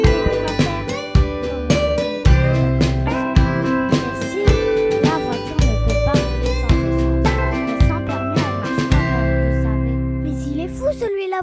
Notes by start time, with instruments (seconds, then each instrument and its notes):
0.04 upright bass G1, steel-string acoustic guitar G3 D4 G4 B4, pedal steel guitar G4 C5 E5, kick, snare
0.25 pedal steel guitar B4
0.30 steel-string acoustic guitar D4 G4 B4, pedal steel guitar D5, snare
0.48 steel-string acoustic guitar B4
0.59 snare, hi-hat pedal
0.87 steel-string acoustic guitar D4 G4 B4 D5, snare
1.14 upright bass D2, steel-string acoustic guitar G3 D4 G4 B4, kick, snare
1.42 steel-string acoustic guitar D4 G4 B4, snare
1.70 steel-string acoustic guitar G3 D4 G4 B4 D5, snare, hi-hat pedal
1.98 steel-string acoustic guitar D4 G4 B4, snare
2.25 upright bass C2, steel-string acoustic guitar C3 E3 G3 C4 E4 C5, pedal steel guitar G4 C5, kick, snare
2.29 pedal steel guitar D5
2.53 steel-string acoustic guitar G3 C4 E4 C5, pedal steel guitar E5, snare
2.81 snare, hi-hat pedal
3.08 steel-string acoustic guitar G3 C4 E4 C5, snare
3.35 upright bass G1, steel-string acoustic guitar C3 E3 G3 C4 E4 C5, kick, snare
3.62 steel-string acoustic guitar G3 C4 E4 C5, snare
3.89 steel-string acoustic guitar G3 C4 E4 C5, snare, hi-hat pedal
4.20 steel-string acoustic guitar C5, snare
4.45 upright bass G1, steel-string acoustic guitar G3 D4 G4 B4, pedal steel guitar G4, kick, snare
4.49 steel-string acoustic guitar A4, pedal steel guitar C5 D5
4.69 pedal steel guitar B4
4.75 snare
4.90 steel-string acoustic guitar G4, snare
5.01 upright bass G1, steel-string acoustic guitar G3 D4 G4, snare, hi-hat pedal
5.05 steel-string acoustic guitar G4 B4
5.29 steel-string acoustic guitar D4 G4 B4, snare
5.45 snare
5.59 upright bass A1, steel-string acoustic guitar D5, kick, snare
5.87 steel-string acoustic guitar D5, snare
6.13 upright bass B1, steel-string acoustic guitar G3 D4 G4 B4, snare, hi-hat pedal
6.18 steel-string acoustic guitar B4
6.42 steel-string acoustic guitar D4 G4 B4, snare
6.46 steel-string acoustic guitar C5
6.69 upright bass C2, steel-string acoustic guitar C3 E3 G3 C4 E4 C5, kick, snare
6.97 snare
7.24 steel-string acoustic guitar G3 C4 E4 C5, pedal steel guitar G4 A4 B4, snare, hi-hat pedal
7.29 pedal steel guitar E5
7.38 pedal steel guitar C5
7.48 pedal steel guitar C5, steel-string acoustic guitar C5
7.52 steel-string acoustic guitar G3 C4 E4, pedal steel guitar D5, snare
7.66 snare
7.80 upright bass G2, kick, snare
8.09 pedal steel guitar E5, snare
8.35 steel-string acoustic guitar G3 C4 E4 C5, pedal steel guitar D5, snare, hi-hat pedal
8.64 steel-string acoustic guitar G3 C4 E4 C5, snare
8.78 snare
8.88 upright bass C2, steel-string acoustic guitar C3 E3, pedal steel guitar G4 C5, kick, ride bell
8.92 steel-string acoustic guitar G3 C4, pedal steel guitar C5 E5
8.97 steel-string acoustic guitar E4 C5